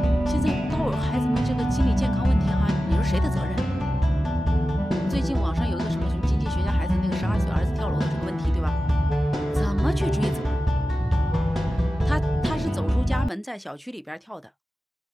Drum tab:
HH |xxxxxxxxxx|xxxxxxxxxx|xxxxxxxxxx|xxxxxxxxxx|
SD |-oo-o-ooo-|-ooo-oo---|--o-o-o---|--o---o---|
BD |o-------o-|o--oo---o-|o--oo--ooo|o--oo---oo|

HH |xxxxxxxxxx|xxxxxxxxxx|
SD |--o---o---|-oo---o---|
BD |o--oo--ooo|o--oo---oo|